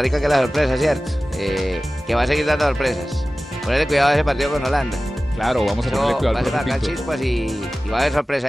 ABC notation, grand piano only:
X:1
M:4/4
L:1/8
Q:"Swing 16ths" 1/4=117
K:Dm
V:1 name="Grand piano"
[F,Dce]3 [F,Dce]4- [F,Dce] | [F,Dce]3 [F,Dce]4- [F,Dce] | [G,B,Fa]3 [G,B,Fa]4- [G,B,Fa] | [G,CFB]3 [G,CFB]4- [G,CFB] |]